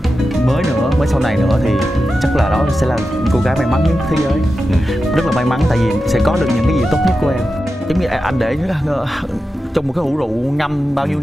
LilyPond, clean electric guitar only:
\new Staff \with { instrumentName = "Clean electric guitar" } { \time 4/4 \key b \major \tempo 4 = 102 b16 r16 dis'16 r8 cis'16 b16 r16 cis'16 r8 dis'16 cis'16 r8 cis'16 | dis'16 r16 g'16 r8 dis'16 cis'16 r16 dis'16 r8 g'16 dis'16 r8 cis'16 | gis16 r16 dis'16 r8 cis'16 b16 r16 dis'16 r8 fis'16 dis'16 r8 dis'16 | fis'16 r16 dis'16 r8 cis'16 b16 r16 b16 r8 cis'16 b16 r8 b16 | }